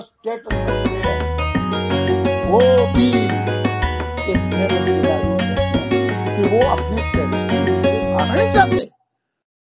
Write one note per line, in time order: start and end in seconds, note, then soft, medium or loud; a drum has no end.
0.50 0.99 G#1 medium
0.50 0.67 D#3 medium
0.50 0.67 F#3 medium
0.50 0.67 B3 medium
0.50 0.67 D#4 medium
0.50 0.66 G#4 medium
0.50 high bongo medium
0.50 high conga soft
0.50 claves medium
0.67 1.20 F#3 medium
0.67 1.19 B3 medium
0.67 1.19 D#4 medium
0.67 1.19 G#4 medium
0.67 0.85 B4 medium
0.67 high conga soft
0.85 1.02 F#4 medium
0.85 high bongo medium
0.85 high conga medium
1.02 1.52 D#2 medium
1.02 1.37 B3 medium
1.02 high bongo soft
1.02 high conga soft
1.02 claves medium
1.20 muted nylon-string guitar stroke medium
1.20 high bongo medium
1.20 high conga soft
1.37 1.72 D#4 medium
1.37 high bongo soft
1.37 high conga soft
1.54 2.37 F#2 medium
1.54 1.71 F#3 soft
1.54 1.72 B3 soft
1.54 1.71 D#4 soft
1.54 1.70 G#4 soft
1.54 high bongo soft
1.54 low bongo medium
1.54 high conga medium
1.54 claves medium
1.71 1.90 F#3 medium
1.71 1.89 B3 medium
1.71 1.89 D#4 medium
1.71 1.89 G#4 medium
1.71 1.90 A#4 medium
1.71 high bongo soft
1.71 high conga soft
1.89 2.06 C#3 medium
1.89 2.07 E3 medium
1.89 2.07 A#3 medium
1.89 2.24 A#3 medium
1.89 2.07 C#4 medium
1.89 2.07 F#4 medium
1.89 high bongo medium
1.89 high conga soft
2.08 2.59 E3 medium
2.08 2.59 A#3 medium
2.08 2.59 C#4 medium
2.08 2.60 F#4 medium
2.08 high conga soft
2.08 claves medium
2.25 2.59 C#4 medium
2.25 high bongo medium
2.25 high conga medium
2.43 2.91 F#2 medium
2.43 high bongo soft
2.60 2.77 A#3 medium
2.60 muted nylon-string guitar stroke medium
2.60 high bongo medium
2.60 high conga soft
2.60 claves medium
2.78 2.94 C#4 medium
2.78 high bongo soft
2.78 high conga soft
2.94 3.76 G#2 medium
2.94 3.12 E3 soft
2.94 3.12 A#3 medium
2.94 3.11 C#4 soft
2.94 3.11 F#4 soft
2.94 3.12 A#4 medium
2.94 high bongo soft
2.94 low bongo medium
2.94 high conga medium
3.12 3.29 E3 medium
3.12 3.30 A#3 medium
3.12 3.29 C#4 medium
3.12 3.29 F#4 medium
3.12 3.46 F#4 medium
3.12 high bongo soft
3.12 high conga medium
3.29 3.46 D#3 medium
3.29 3.46 F#3 medium
3.29 3.47 B3 medium
3.29 3.46 D#4 medium
3.29 3.45 G#4 medium
3.29 high bongo medium
3.29 high conga soft
3.29 claves medium
3.46 4.00 F#3 medium
3.46 3.99 B3 medium
3.46 3.99 D#4 medium
3.46 3.98 G#4 medium
3.46 3.64 B4 medium
3.46 high conga soft
3.65 3.82 F#4 medium
3.65 high bongo medium
3.65 high conga medium
3.82 4.31 D#2 medium
3.82 4.16 B3 medium
3.82 high bongo soft
3.82 high conga soft
3.82 claves medium
3.99 muted nylon-string guitar stroke medium
3.99 high bongo medium
3.99 high conga soft
4.17 4.51 D#4 medium
4.17 high bongo soft
4.17 high conga soft
4.34 5.16 F#2 medium
4.34 4.51 F#3 soft
4.34 4.51 B3 medium
4.34 4.51 D#4 medium
4.34 4.51 G#4 medium
4.34 high bongo soft
4.34 low bongo medium
4.34 high conga medium
4.34 claves medium
4.51 4.69 F#3 medium
4.51 4.69 B3 medium
4.51 4.69 D#4 medium
4.51 4.69 G#4 medium
4.51 4.69 A#4 medium
4.51 high bongo soft
4.69 4.86 C#3 medium
4.69 4.86 E3 medium
4.69 5.03 A#3 medium
4.69 4.86 A#3 medium
4.69 4.86 C#4 medium
4.69 4.85 F#4 medium
4.69 high bongo medium
4.69 high conga soft
4.86 5.37 E3 medium
4.86 5.38 A#3 medium
4.86 5.38 C#4 medium
4.86 5.39 F#4 medium
4.86 high conga soft
4.86 claves medium
5.03 5.38 C#4 medium
5.03 high bongo medium
5.03 high conga medium
5.21 5.55 F#2 medium
5.21 high bongo soft
5.38 5.56 A#3 medium
5.38 muted nylon-string guitar stroke medium
5.38 high bongo medium
5.38 high conga soft
5.38 claves medium
5.56 5.73 F#2 medium
5.56 5.74 C#4 medium
5.56 high bongo soft
5.56 high conga soft
5.73 6.56 G#2 medium
5.73 5.91 E3 soft
5.73 5.91 A#3 medium
5.73 5.90 C#4 medium
5.73 5.90 F#4 medium
5.73 5.91 A#4 medium
5.73 high bongo soft
5.73 low bongo medium
5.73 high conga medium
5.91 6.09 E3 soft
5.91 6.09 A#3 medium
5.91 6.08 C#4 medium
5.91 6.25 F#4 medium
5.91 6.08 F#4 medium
5.91 high bongo soft
5.91 high conga medium
6.09 6.26 D#3 medium
6.09 6.26 F#3 medium
6.09 6.26 B3 medium
6.09 6.25 D#4 medium
6.09 6.25 G#4 medium
6.09 high bongo medium
6.09 high conga soft
6.09 claves medium
6.26 6.79 F#3 medium
6.26 6.78 B3 medium
6.26 6.78 D#4 medium
6.26 6.78 G#4 medium
6.26 6.43 B4 medium
6.26 high conga soft
6.43 6.61 F#4 medium
6.43 high bongo medium
6.43 high conga medium
6.61 7.11 D#2 medium
6.61 6.95 B3 medium
6.61 high bongo soft
6.61 high conga soft
6.61 claves medium
6.78 muted nylon-string guitar stroke medium
6.78 high bongo medium
6.78 high conga soft
6.96 7.31 D#4 medium
6.96 high bongo soft
6.96 high conga soft
7.14 7.96 F#2 medium
7.14 7.31 F#3 soft
7.14 7.31 B3 medium
7.14 7.31 D#4 medium
7.14 7.31 G#4 medium
7.14 high bongo soft
7.14 low bongo medium
7.14 high conga medium
7.14 claves medium
7.31 7.49 F#3 medium
7.31 7.49 B3 medium
7.31 7.49 D#4 medium
7.31 7.48 G#4 medium
7.31 7.49 A#4 medium
7.31 high bongo soft
7.31 high conga soft
7.49 7.66 C#3 medium
7.49 7.66 E3 medium
7.49 7.83 A#3 medium
7.49 7.66 A#3 medium
7.49 7.66 C#4 medium
7.49 7.65 F#4 medium
7.49 high bongo medium
7.49 high conga soft
7.66 8.17 E3 medium
7.66 8.17 A#3 medium
7.66 8.18 C#4 medium
7.66 8.19 F#4 medium
7.66 high conga soft
7.66 claves medium
7.83 8.18 C#4 medium
7.83 high bongo medium
7.83 high conga medium
8.02 8.50 F#2 medium
8.02 high bongo soft
8.18 8.36 A#3 medium
8.18 muted nylon-string guitar stroke medium
8.18 high bongo medium
8.18 high conga soft
8.18 claves medium
8.36 8.53 C#4 medium
8.36 high bongo soft
8.36 high conga soft
8.54 8.79 G#2 medium
8.54 8.71 E3 soft
8.54 8.71 A#3 medium
8.54 8.70 C#4 medium
8.54 8.69 F#4 medium
8.54 8.71 A#4 medium
8.54 high bongo soft
8.54 low bongo medium
8.54 high conga medium
8.71 8.79 E3 medium
8.71 8.79 A#3 medium
8.71 8.79 C#4 medium
8.71 8.79 F#4 medium
8.71 high bongo soft
8.71 high conga medium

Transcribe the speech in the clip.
स्टेटस रखते हैं, वो भी इस नेमत से महरूम रहते हैं, क्योंकि वो अपने स्टेटस से नीचे आना नहीं चाहते।